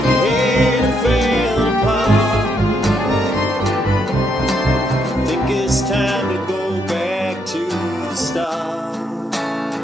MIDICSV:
0, 0, Header, 1, 8, 480
1, 0, Start_track
1, 0, Key_signature, -3, "minor"
1, 0, Tempo, 506329
1, 52, Time_signature, 4, 2, 24, 8
1, 2932, Tempo, 512821
1, 7942, End_track
2, 0, Start_track
2, 0, Title_t, "Violin section"
2, 0, Program_c, 0, 48
2, 38, Note_on_c, 0, 84, 127
2, 276, Note_on_c, 0, 82, 122
2, 279, Note_off_c, 0, 84, 0
2, 752, Note_off_c, 0, 82, 0
2, 765, Note_on_c, 0, 80, 104
2, 1006, Note_off_c, 0, 80, 0
2, 1013, Note_on_c, 0, 79, 114
2, 1244, Note_on_c, 0, 77, 99
2, 1250, Note_off_c, 0, 79, 0
2, 1480, Note_off_c, 0, 77, 0
2, 1494, Note_on_c, 0, 79, 113
2, 1843, Note_off_c, 0, 79, 0
2, 1856, Note_on_c, 0, 82, 100
2, 1968, Note_on_c, 0, 80, 115
2, 1970, Note_off_c, 0, 82, 0
2, 2321, Note_off_c, 0, 80, 0
2, 2331, Note_on_c, 0, 79, 98
2, 2431, Note_on_c, 0, 77, 91
2, 2450, Note_off_c, 0, 79, 0
2, 2802, Note_off_c, 0, 77, 0
2, 2806, Note_on_c, 0, 80, 93
2, 2924, Note_on_c, 0, 82, 107
2, 2929, Note_off_c, 0, 80, 0
2, 3162, Note_off_c, 0, 82, 0
2, 3173, Note_on_c, 0, 84, 104
2, 3406, Note_on_c, 0, 79, 86
2, 3407, Note_off_c, 0, 84, 0
2, 3481, Note_off_c, 0, 79, 0
2, 3642, Note_on_c, 0, 83, 87
2, 3881, Note_on_c, 0, 84, 119
2, 3886, Note_off_c, 0, 83, 0
2, 5312, Note_off_c, 0, 84, 0
2, 5846, Note_on_c, 0, 82, 49
2, 6062, Note_off_c, 0, 82, 0
2, 6086, Note_on_c, 0, 81, 52
2, 6313, Note_off_c, 0, 81, 0
2, 6321, Note_on_c, 0, 79, 43
2, 6554, Note_off_c, 0, 79, 0
2, 6555, Note_on_c, 0, 84, 49
2, 6789, Note_off_c, 0, 84, 0
2, 6801, Note_on_c, 0, 82, 46
2, 7026, Note_off_c, 0, 82, 0
2, 7035, Note_on_c, 0, 81, 49
2, 7266, Note_off_c, 0, 81, 0
2, 7275, Note_on_c, 0, 79, 44
2, 7386, Note_off_c, 0, 79, 0
2, 7400, Note_on_c, 0, 77, 45
2, 7738, Note_off_c, 0, 77, 0
2, 7764, Note_on_c, 0, 78, 54
2, 7942, Note_off_c, 0, 78, 0
2, 7942, End_track
3, 0, Start_track
3, 0, Title_t, "Trumpet"
3, 0, Program_c, 1, 56
3, 30, Note_on_c, 1, 72, 95
3, 267, Note_on_c, 1, 70, 91
3, 281, Note_off_c, 1, 72, 0
3, 757, Note_off_c, 1, 70, 0
3, 771, Note_on_c, 1, 68, 91
3, 1001, Note_off_c, 1, 68, 0
3, 1007, Note_on_c, 1, 67, 86
3, 1115, Note_off_c, 1, 67, 0
3, 1250, Note_on_c, 1, 65, 83
3, 1479, Note_off_c, 1, 65, 0
3, 1485, Note_on_c, 1, 67, 94
3, 1844, Note_on_c, 1, 70, 94
3, 1858, Note_off_c, 1, 67, 0
3, 1954, Note_on_c, 1, 68, 97
3, 1968, Note_off_c, 1, 70, 0
3, 2322, Note_on_c, 1, 67, 85
3, 2337, Note_off_c, 1, 68, 0
3, 2442, Note_on_c, 1, 65, 89
3, 2456, Note_off_c, 1, 67, 0
3, 2826, Note_on_c, 1, 68, 79
3, 2840, Note_off_c, 1, 65, 0
3, 2934, Note_on_c, 1, 70, 78
3, 2948, Note_off_c, 1, 68, 0
3, 3166, Note_off_c, 1, 70, 0
3, 3172, Note_on_c, 1, 72, 77
3, 3416, Note_on_c, 1, 67, 78
3, 3430, Note_off_c, 1, 72, 0
3, 3656, Note_on_c, 1, 71, 77
3, 3670, Note_off_c, 1, 67, 0
3, 3898, Note_off_c, 1, 71, 0
3, 3902, Note_on_c, 1, 72, 86
3, 5322, Note_off_c, 1, 72, 0
3, 5833, Note_on_c, 1, 70, 54
3, 6055, Note_off_c, 1, 70, 0
3, 6082, Note_on_c, 1, 69, 52
3, 6292, Note_off_c, 1, 69, 0
3, 6298, Note_on_c, 1, 67, 63
3, 6524, Note_off_c, 1, 67, 0
3, 6529, Note_on_c, 1, 72, 51
3, 6641, Note_off_c, 1, 72, 0
3, 6778, Note_on_c, 1, 70, 50
3, 7014, Note_off_c, 1, 70, 0
3, 7031, Note_on_c, 1, 69, 60
3, 7251, Note_on_c, 1, 67, 57
3, 7265, Note_off_c, 1, 69, 0
3, 7377, Note_on_c, 1, 65, 51
3, 7391, Note_off_c, 1, 67, 0
3, 7741, Note_on_c, 1, 66, 60
3, 7755, Note_off_c, 1, 65, 0
3, 7942, Note_off_c, 1, 66, 0
3, 7942, End_track
4, 0, Start_track
4, 0, Title_t, "Violin section"
4, 0, Program_c, 2, 48
4, 41, Note_on_c, 2, 63, 74
4, 157, Note_off_c, 2, 63, 0
4, 161, Note_on_c, 2, 60, 65
4, 281, Note_on_c, 2, 63, 72
4, 285, Note_off_c, 2, 60, 0
4, 404, Note_on_c, 2, 60, 75
4, 405, Note_off_c, 2, 63, 0
4, 526, Note_on_c, 2, 63, 68
4, 527, Note_off_c, 2, 60, 0
4, 639, Note_off_c, 2, 63, 0
4, 646, Note_on_c, 2, 60, 63
4, 767, Note_off_c, 2, 60, 0
4, 769, Note_on_c, 2, 63, 64
4, 888, Note_on_c, 2, 60, 73
4, 889, Note_off_c, 2, 63, 0
4, 1006, Note_on_c, 2, 62, 63
4, 1008, Note_off_c, 2, 60, 0
4, 1118, Note_off_c, 2, 62, 0
4, 1129, Note_on_c, 2, 67, 69
4, 1248, Note_off_c, 2, 67, 0
4, 1260, Note_on_c, 2, 62, 60
4, 1373, Note_on_c, 2, 67, 65
4, 1374, Note_off_c, 2, 62, 0
4, 1489, Note_on_c, 2, 62, 67
4, 1490, Note_off_c, 2, 67, 0
4, 1600, Note_off_c, 2, 62, 0
4, 1607, Note_on_c, 2, 67, 60
4, 1721, Note_on_c, 2, 62, 68
4, 1727, Note_off_c, 2, 67, 0
4, 1843, Note_on_c, 2, 67, 60
4, 1844, Note_off_c, 2, 62, 0
4, 1964, Note_on_c, 2, 65, 79
4, 1965, Note_off_c, 2, 67, 0
4, 2077, Note_off_c, 2, 65, 0
4, 2078, Note_on_c, 2, 68, 62
4, 2203, Note_off_c, 2, 68, 0
4, 2209, Note_on_c, 2, 65, 61
4, 2322, Note_on_c, 2, 68, 66
4, 2329, Note_off_c, 2, 65, 0
4, 2446, Note_off_c, 2, 68, 0
4, 2446, Note_on_c, 2, 65, 62
4, 2560, Note_off_c, 2, 65, 0
4, 2565, Note_on_c, 2, 68, 54
4, 2685, Note_on_c, 2, 65, 60
4, 2688, Note_off_c, 2, 68, 0
4, 2808, Note_off_c, 2, 65, 0
4, 2812, Note_on_c, 2, 68, 68
4, 2932, Note_off_c, 2, 68, 0
4, 2933, Note_on_c, 2, 63, 54
4, 3043, Note_off_c, 2, 63, 0
4, 3062, Note_on_c, 2, 67, 62
4, 3176, Note_off_c, 2, 67, 0
4, 3192, Note_on_c, 2, 63, 59
4, 3301, Note_off_c, 2, 63, 0
4, 3302, Note_on_c, 2, 67, 53
4, 3417, Note_off_c, 2, 67, 0
4, 3421, Note_on_c, 2, 65, 63
4, 3529, Note_off_c, 2, 65, 0
4, 3547, Note_on_c, 2, 67, 55
4, 3661, Note_off_c, 2, 67, 0
4, 3667, Note_on_c, 2, 65, 57
4, 3781, Note_off_c, 2, 65, 0
4, 3784, Note_on_c, 2, 67, 50
4, 3902, Note_off_c, 2, 67, 0
4, 3913, Note_on_c, 2, 63, 55
4, 4019, Note_off_c, 2, 63, 0
4, 4039, Note_on_c, 2, 67, 54
4, 4151, Note_off_c, 2, 67, 0
4, 4159, Note_on_c, 2, 63, 57
4, 4271, Note_off_c, 2, 63, 0
4, 4281, Note_on_c, 2, 67, 50
4, 4393, Note_off_c, 2, 67, 0
4, 4403, Note_on_c, 2, 63, 62
4, 4507, Note_off_c, 2, 63, 0
4, 4528, Note_on_c, 2, 67, 50
4, 4634, Note_on_c, 2, 63, 54
4, 4637, Note_off_c, 2, 67, 0
4, 4750, Note_off_c, 2, 63, 0
4, 4763, Note_on_c, 2, 67, 56
4, 4875, Note_off_c, 2, 67, 0
4, 4876, Note_on_c, 2, 63, 55
4, 4984, Note_off_c, 2, 63, 0
4, 5000, Note_on_c, 2, 67, 61
4, 5114, Note_off_c, 2, 67, 0
4, 5116, Note_on_c, 2, 63, 54
4, 5228, Note_on_c, 2, 67, 51
4, 5232, Note_off_c, 2, 63, 0
4, 5349, Note_off_c, 2, 67, 0
4, 5351, Note_on_c, 2, 63, 55
4, 5463, Note_off_c, 2, 63, 0
4, 5471, Note_on_c, 2, 67, 57
4, 5590, Note_on_c, 2, 63, 52
4, 5592, Note_off_c, 2, 67, 0
4, 5709, Note_on_c, 2, 67, 47
4, 5712, Note_off_c, 2, 63, 0
4, 5831, Note_off_c, 2, 67, 0
4, 5835, Note_on_c, 2, 74, 46
4, 6056, Note_off_c, 2, 74, 0
4, 6068, Note_on_c, 2, 74, 36
4, 6303, Note_off_c, 2, 74, 0
4, 6320, Note_on_c, 2, 74, 41
4, 6545, Note_off_c, 2, 74, 0
4, 6557, Note_on_c, 2, 74, 32
4, 6772, Note_off_c, 2, 74, 0
4, 6783, Note_on_c, 2, 74, 34
4, 7013, Note_off_c, 2, 74, 0
4, 7025, Note_on_c, 2, 74, 35
4, 7256, Note_off_c, 2, 74, 0
4, 7268, Note_on_c, 2, 74, 42
4, 7487, Note_off_c, 2, 74, 0
4, 7498, Note_on_c, 2, 74, 40
4, 7722, Note_off_c, 2, 74, 0
4, 7733, Note_on_c, 2, 74, 39
4, 7942, Note_off_c, 2, 74, 0
4, 7942, End_track
5, 0, Start_track
5, 0, Title_t, "Viola section"
5, 0, Program_c, 3, 48
5, 37, Note_on_c, 3, 60, 77
5, 149, Note_on_c, 3, 56, 64
5, 155, Note_off_c, 3, 60, 0
5, 260, Note_on_c, 3, 60, 71
5, 279, Note_off_c, 3, 56, 0
5, 394, Note_on_c, 3, 56, 73
5, 395, Note_off_c, 3, 60, 0
5, 501, Note_on_c, 3, 60, 66
5, 522, Note_off_c, 3, 56, 0
5, 626, Note_off_c, 3, 60, 0
5, 631, Note_on_c, 3, 56, 66
5, 746, Note_on_c, 3, 60, 59
5, 760, Note_off_c, 3, 56, 0
5, 873, Note_on_c, 3, 56, 59
5, 877, Note_off_c, 3, 60, 0
5, 993, Note_on_c, 3, 55, 62
5, 1000, Note_off_c, 3, 56, 0
5, 1111, Note_off_c, 3, 55, 0
5, 1114, Note_on_c, 3, 58, 69
5, 1230, Note_on_c, 3, 55, 65
5, 1241, Note_off_c, 3, 58, 0
5, 1358, Note_off_c, 3, 55, 0
5, 1360, Note_on_c, 3, 58, 58
5, 1467, Note_on_c, 3, 55, 69
5, 1484, Note_off_c, 3, 58, 0
5, 1586, Note_on_c, 3, 58, 57
5, 1588, Note_off_c, 3, 55, 0
5, 1716, Note_on_c, 3, 55, 62
5, 1717, Note_off_c, 3, 58, 0
5, 1834, Note_on_c, 3, 58, 55
5, 1841, Note_off_c, 3, 55, 0
5, 1949, Note_on_c, 3, 56, 73
5, 1961, Note_off_c, 3, 58, 0
5, 2069, Note_off_c, 3, 56, 0
5, 2080, Note_on_c, 3, 60, 65
5, 2199, Note_on_c, 3, 56, 65
5, 2204, Note_off_c, 3, 60, 0
5, 2323, Note_on_c, 3, 60, 64
5, 2324, Note_off_c, 3, 56, 0
5, 2445, Note_on_c, 3, 56, 65
5, 2446, Note_off_c, 3, 60, 0
5, 2559, Note_off_c, 3, 56, 0
5, 2568, Note_on_c, 3, 60, 60
5, 2685, Note_on_c, 3, 56, 55
5, 2689, Note_off_c, 3, 60, 0
5, 2808, Note_off_c, 3, 56, 0
5, 2810, Note_on_c, 3, 60, 56
5, 2931, Note_off_c, 3, 60, 0
5, 2933, Note_on_c, 3, 55, 62
5, 3043, Note_off_c, 3, 55, 0
5, 3049, Note_on_c, 3, 60, 58
5, 3170, Note_off_c, 3, 60, 0
5, 3170, Note_on_c, 3, 55, 62
5, 3282, Note_on_c, 3, 60, 53
5, 3290, Note_off_c, 3, 55, 0
5, 3407, Note_off_c, 3, 60, 0
5, 3407, Note_on_c, 3, 62, 57
5, 3521, Note_off_c, 3, 62, 0
5, 3527, Note_on_c, 3, 59, 54
5, 3644, Note_on_c, 3, 62, 49
5, 3650, Note_off_c, 3, 59, 0
5, 3763, Note_on_c, 3, 59, 54
5, 3770, Note_off_c, 3, 62, 0
5, 3890, Note_on_c, 3, 55, 58
5, 3891, Note_off_c, 3, 59, 0
5, 4007, Note_off_c, 3, 55, 0
5, 4017, Note_on_c, 3, 60, 59
5, 4140, Note_off_c, 3, 60, 0
5, 4140, Note_on_c, 3, 55, 53
5, 4262, Note_off_c, 3, 55, 0
5, 4264, Note_on_c, 3, 60, 54
5, 4381, Note_on_c, 3, 55, 64
5, 4384, Note_off_c, 3, 60, 0
5, 4495, Note_off_c, 3, 55, 0
5, 4496, Note_on_c, 3, 60, 50
5, 4617, Note_on_c, 3, 55, 45
5, 4621, Note_off_c, 3, 60, 0
5, 4737, Note_on_c, 3, 60, 48
5, 4742, Note_off_c, 3, 55, 0
5, 4861, Note_on_c, 3, 55, 56
5, 4862, Note_off_c, 3, 60, 0
5, 4976, Note_off_c, 3, 55, 0
5, 4990, Note_on_c, 3, 60, 61
5, 5101, Note_on_c, 3, 55, 52
5, 5109, Note_off_c, 3, 60, 0
5, 5225, Note_off_c, 3, 55, 0
5, 5227, Note_on_c, 3, 60, 44
5, 5348, Note_off_c, 3, 60, 0
5, 5353, Note_on_c, 3, 55, 52
5, 5463, Note_off_c, 3, 55, 0
5, 5475, Note_on_c, 3, 60, 50
5, 5594, Note_off_c, 3, 60, 0
5, 5597, Note_on_c, 3, 55, 54
5, 5712, Note_on_c, 3, 60, 52
5, 5715, Note_off_c, 3, 55, 0
5, 5830, Note_on_c, 3, 62, 41
5, 5832, Note_off_c, 3, 60, 0
5, 6062, Note_off_c, 3, 62, 0
5, 6073, Note_on_c, 3, 62, 37
5, 6293, Note_off_c, 3, 62, 0
5, 6305, Note_on_c, 3, 62, 36
5, 6537, Note_off_c, 3, 62, 0
5, 6548, Note_on_c, 3, 62, 33
5, 6781, Note_off_c, 3, 62, 0
5, 6793, Note_on_c, 3, 62, 37
5, 7016, Note_off_c, 3, 62, 0
5, 7027, Note_on_c, 3, 62, 35
5, 7248, Note_off_c, 3, 62, 0
5, 7259, Note_on_c, 3, 62, 39
5, 7492, Note_off_c, 3, 62, 0
5, 7505, Note_on_c, 3, 62, 36
5, 7733, Note_on_c, 3, 60, 43
5, 7734, Note_off_c, 3, 62, 0
5, 7942, Note_off_c, 3, 60, 0
5, 7942, End_track
6, 0, Start_track
6, 0, Title_t, "Harpsichord"
6, 0, Program_c, 4, 6
6, 18, Note_on_c, 4, 56, 64
6, 31, Note_on_c, 4, 63, 66
6, 47, Note_on_c, 4, 68, 67
6, 63, Note_on_c, 4, 48, 67
6, 273, Note_off_c, 4, 48, 0
6, 299, Note_on_c, 4, 48, 64
6, 511, Note_off_c, 4, 48, 0
6, 537, Note_on_c, 4, 48, 75
6, 749, Note_off_c, 4, 48, 0
6, 783, Note_on_c, 4, 48, 71
6, 962, Note_off_c, 4, 56, 0
6, 969, Note_off_c, 4, 63, 0
6, 969, Note_on_c, 4, 58, 66
6, 977, Note_off_c, 4, 68, 0
6, 986, Note_on_c, 4, 62, 67
6, 992, Note_off_c, 4, 48, 0
6, 1003, Note_on_c, 4, 67, 68
6, 1016, Note_on_c, 4, 46, 72
6, 1228, Note_off_c, 4, 46, 0
6, 1254, Note_on_c, 4, 46, 65
6, 1467, Note_off_c, 4, 46, 0
6, 1488, Note_on_c, 4, 46, 69
6, 1703, Note_off_c, 4, 46, 0
6, 1736, Note_on_c, 4, 46, 65
6, 1918, Note_off_c, 4, 58, 0
6, 1927, Note_off_c, 4, 62, 0
6, 1932, Note_on_c, 4, 60, 57
6, 1935, Note_off_c, 4, 67, 0
6, 1948, Note_off_c, 4, 46, 0
6, 1951, Note_on_c, 4, 65, 53
6, 1973, Note_on_c, 4, 44, 64
6, 2187, Note_off_c, 4, 44, 0
6, 2218, Note_on_c, 4, 44, 60
6, 2430, Note_off_c, 4, 44, 0
6, 2459, Note_on_c, 4, 44, 70
6, 2672, Note_off_c, 4, 44, 0
6, 2698, Note_on_c, 4, 44, 62
6, 2882, Note_off_c, 4, 60, 0
6, 2893, Note_on_c, 4, 60, 58
6, 2894, Note_off_c, 4, 65, 0
6, 2901, Note_on_c, 4, 63, 60
6, 2912, Note_off_c, 4, 44, 0
6, 2923, Note_on_c, 4, 67, 59
6, 2933, Note_on_c, 4, 43, 63
6, 3147, Note_off_c, 4, 43, 0
6, 3175, Note_on_c, 4, 43, 60
6, 3369, Note_on_c, 4, 59, 53
6, 3377, Note_off_c, 4, 60, 0
6, 3381, Note_off_c, 4, 63, 0
6, 3382, Note_on_c, 4, 65, 55
6, 3385, Note_off_c, 4, 67, 0
6, 3389, Note_off_c, 4, 43, 0
6, 3396, Note_on_c, 4, 67, 49
6, 3413, Note_on_c, 4, 43, 56
6, 3630, Note_off_c, 4, 43, 0
6, 3656, Note_on_c, 4, 43, 61
6, 3861, Note_off_c, 4, 59, 0
6, 3865, Note_on_c, 4, 60, 46
6, 3868, Note_off_c, 4, 65, 0
6, 3873, Note_on_c, 4, 63, 57
6, 3874, Note_off_c, 4, 43, 0
6, 3875, Note_off_c, 4, 67, 0
6, 3889, Note_on_c, 4, 67, 50
6, 3904, Note_on_c, 4, 48, 57
6, 4120, Note_off_c, 4, 48, 0
6, 4151, Note_on_c, 4, 48, 55
6, 4365, Note_off_c, 4, 48, 0
6, 4386, Note_on_c, 4, 48, 55
6, 4603, Note_off_c, 4, 48, 0
6, 4628, Note_on_c, 4, 48, 52
6, 4844, Note_off_c, 4, 48, 0
6, 4864, Note_on_c, 4, 48, 56
6, 5082, Note_off_c, 4, 48, 0
6, 5104, Note_on_c, 4, 48, 49
6, 5323, Note_off_c, 4, 48, 0
6, 5345, Note_on_c, 4, 48, 55
6, 5565, Note_off_c, 4, 48, 0
6, 5592, Note_on_c, 4, 48, 48
6, 5779, Note_off_c, 4, 60, 0
6, 5783, Note_off_c, 4, 63, 0
6, 5789, Note_on_c, 4, 58, 33
6, 5791, Note_off_c, 4, 67, 0
6, 5801, Note_on_c, 4, 62, 33
6, 5809, Note_off_c, 4, 48, 0
6, 5816, Note_on_c, 4, 67, 34
6, 5830, Note_on_c, 4, 43, 34
6, 6224, Note_off_c, 4, 43, 0
6, 6302, Note_on_c, 4, 43, 36
6, 6697, Note_off_c, 4, 43, 0
6, 6783, Note_on_c, 4, 43, 39
6, 7174, Note_off_c, 4, 43, 0
6, 7257, Note_on_c, 4, 43, 32
6, 7648, Note_off_c, 4, 43, 0
6, 7676, Note_off_c, 4, 58, 0
6, 7682, Note_off_c, 4, 62, 0
6, 7686, Note_on_c, 4, 60, 35
6, 7689, Note_off_c, 4, 67, 0
6, 7704, Note_on_c, 4, 62, 32
6, 7716, Note_on_c, 4, 69, 33
6, 7731, Note_on_c, 4, 38, 40
6, 7942, Note_off_c, 4, 38, 0
6, 7942, Note_off_c, 4, 60, 0
6, 7942, Note_off_c, 4, 62, 0
6, 7942, Note_off_c, 4, 69, 0
6, 7942, End_track
7, 0, Start_track
7, 0, Title_t, "Cello section"
7, 0, Program_c, 5, 48
7, 44, Note_on_c, 5, 48, 85
7, 120, Note_off_c, 5, 48, 0
7, 281, Note_on_c, 5, 48, 76
7, 357, Note_off_c, 5, 48, 0
7, 528, Note_on_c, 5, 48, 91
7, 604, Note_off_c, 5, 48, 0
7, 768, Note_on_c, 5, 48, 81
7, 844, Note_off_c, 5, 48, 0
7, 1003, Note_on_c, 5, 46, 82
7, 1079, Note_off_c, 5, 46, 0
7, 1243, Note_on_c, 5, 46, 75
7, 1319, Note_off_c, 5, 46, 0
7, 1484, Note_on_c, 5, 46, 84
7, 1560, Note_off_c, 5, 46, 0
7, 1728, Note_on_c, 5, 46, 75
7, 1804, Note_off_c, 5, 46, 0
7, 1974, Note_on_c, 5, 44, 86
7, 2050, Note_off_c, 5, 44, 0
7, 2207, Note_on_c, 5, 44, 75
7, 2283, Note_off_c, 5, 44, 0
7, 2444, Note_on_c, 5, 44, 80
7, 2519, Note_off_c, 5, 44, 0
7, 2689, Note_on_c, 5, 44, 73
7, 2765, Note_off_c, 5, 44, 0
7, 2928, Note_on_c, 5, 43, 64
7, 3003, Note_off_c, 5, 43, 0
7, 3171, Note_on_c, 5, 43, 66
7, 3246, Note_off_c, 5, 43, 0
7, 3402, Note_on_c, 5, 43, 69
7, 3477, Note_off_c, 5, 43, 0
7, 3650, Note_on_c, 5, 43, 67
7, 3725, Note_off_c, 5, 43, 0
7, 3894, Note_on_c, 5, 48, 79
7, 3969, Note_off_c, 5, 48, 0
7, 4141, Note_on_c, 5, 48, 66
7, 4216, Note_off_c, 5, 48, 0
7, 4387, Note_on_c, 5, 48, 66
7, 4461, Note_off_c, 5, 48, 0
7, 4626, Note_on_c, 5, 48, 69
7, 4701, Note_off_c, 5, 48, 0
7, 4860, Note_on_c, 5, 48, 64
7, 4935, Note_off_c, 5, 48, 0
7, 5101, Note_on_c, 5, 48, 63
7, 5176, Note_off_c, 5, 48, 0
7, 5349, Note_on_c, 5, 48, 72
7, 5424, Note_off_c, 5, 48, 0
7, 5595, Note_on_c, 5, 48, 66
7, 5670, Note_off_c, 5, 48, 0
7, 5830, Note_on_c, 5, 43, 51
7, 6231, Note_off_c, 5, 43, 0
7, 6306, Note_on_c, 5, 43, 51
7, 6706, Note_off_c, 5, 43, 0
7, 6775, Note_on_c, 5, 43, 46
7, 7177, Note_off_c, 5, 43, 0
7, 7251, Note_on_c, 5, 43, 50
7, 7653, Note_off_c, 5, 43, 0
7, 7728, Note_on_c, 5, 38, 49
7, 7942, Note_off_c, 5, 38, 0
7, 7942, End_track
8, 0, Start_track
8, 0, Title_t, "Double bass section"
8, 0, Program_c, 6, 48
8, 43, Note_on_c, 6, 36, 83
8, 119, Note_off_c, 6, 36, 0
8, 283, Note_on_c, 6, 36, 84
8, 359, Note_off_c, 6, 36, 0
8, 524, Note_on_c, 6, 36, 94
8, 599, Note_off_c, 6, 36, 0
8, 769, Note_on_c, 6, 36, 77
8, 845, Note_off_c, 6, 36, 0
8, 1013, Note_on_c, 6, 34, 92
8, 1089, Note_off_c, 6, 34, 0
8, 1250, Note_on_c, 6, 34, 74
8, 1326, Note_off_c, 6, 34, 0
8, 1486, Note_on_c, 6, 34, 75
8, 1562, Note_off_c, 6, 34, 0
8, 1728, Note_on_c, 6, 34, 74
8, 1804, Note_off_c, 6, 34, 0
8, 1970, Note_on_c, 6, 32, 85
8, 2046, Note_off_c, 6, 32, 0
8, 2211, Note_on_c, 6, 32, 67
8, 2287, Note_off_c, 6, 32, 0
8, 2449, Note_on_c, 6, 32, 89
8, 2525, Note_off_c, 6, 32, 0
8, 2687, Note_on_c, 6, 32, 70
8, 2763, Note_off_c, 6, 32, 0
8, 2936, Note_on_c, 6, 31, 80
8, 3011, Note_off_c, 6, 31, 0
8, 3173, Note_on_c, 6, 31, 62
8, 3248, Note_off_c, 6, 31, 0
8, 3409, Note_on_c, 6, 31, 57
8, 3484, Note_off_c, 6, 31, 0
8, 3657, Note_on_c, 6, 31, 63
8, 3732, Note_off_c, 6, 31, 0
8, 3899, Note_on_c, 6, 36, 71
8, 3974, Note_off_c, 6, 36, 0
8, 4146, Note_on_c, 6, 36, 68
8, 4221, Note_off_c, 6, 36, 0
8, 4385, Note_on_c, 6, 36, 78
8, 4460, Note_off_c, 6, 36, 0
8, 4628, Note_on_c, 6, 36, 61
8, 4703, Note_off_c, 6, 36, 0
8, 4868, Note_on_c, 6, 36, 65
8, 4943, Note_off_c, 6, 36, 0
8, 5113, Note_on_c, 6, 36, 57
8, 5188, Note_off_c, 6, 36, 0
8, 5356, Note_on_c, 6, 36, 62
8, 5431, Note_off_c, 6, 36, 0
8, 5591, Note_on_c, 6, 36, 64
8, 5666, Note_off_c, 6, 36, 0
8, 7942, End_track
0, 0, End_of_file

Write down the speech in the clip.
we had fell apart. I think it's time to go back to the start.